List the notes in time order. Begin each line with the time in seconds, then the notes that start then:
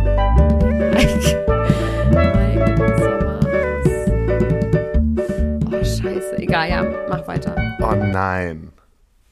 Already playing: G1 D5 A5
0.05 G4 B4 D5
0.18 G5 B5
0.36 D2 G4 B4 D5, low conga
0.50 high conga
0.60 D2 B4, high conga
0.71 D5
0.79 G4 B4 C#5 D5
0.91 G4 B4 D5, high conga
1.04 B4, low conga
1.15 high conga
1.24 G4 B4 D5, low conga
1.48 A1 A4 D5
1.58 D5
1.66 D5, high conga, low conga
1.74 D5
1.79 E4 A4 D5
1.89 D5
1.96 D5
2.04 D5
2.11 E2 E4 A4 D5, low conga
2.16 C#5 E5
2.24 high conga
2.34 A1, high conga
2.55 E4 A4 C#5
2.60 C#5 E5
2.66 E4 A4 C#5, high conga
2.77 A4 C#5, low conga
2.88 high conga
2.98 E4 A4 C#5 D5, low conga
3.03 A4
3.20 D2
3.42 C#5, high conga, low conga
3.52 F#4 A4 D5
3.63 B4
3.85 A1 F#4 A4 D5, low conga
4.07 A1 A4, high conga
4.28 F#4 A4 B4 D5
4.40 F#4 A4 D5, high conga
4.50 A4, low conga
4.62 high conga
4.72 F#4 A4 D5, low conga
4.94 D2
5.17 F#4 A4 D5
5.28 F#4 A4 D5, high conga
5.38 D2
5.61 high conga, low conga
5.71 F#4 A4 D5
5.81 A1
6.04 F#4 A4 D5
6.15 F#4 A4 D5
6.38 high conga
6.47 F#4 A4 D5, high conga, low conga
6.69 D2 C#5
6.80 F#4 A4 D5, high conga
6.90 F#4 A4 D5
6.94 D5
7.13 low conga
7.34 F#4 A4 D5, low conga
7.47 high conga
7.57 A1 F#5
7.79 A1 F#4 A4 D5
7.91 F#4 A4 D5, high conga
8.01 F#5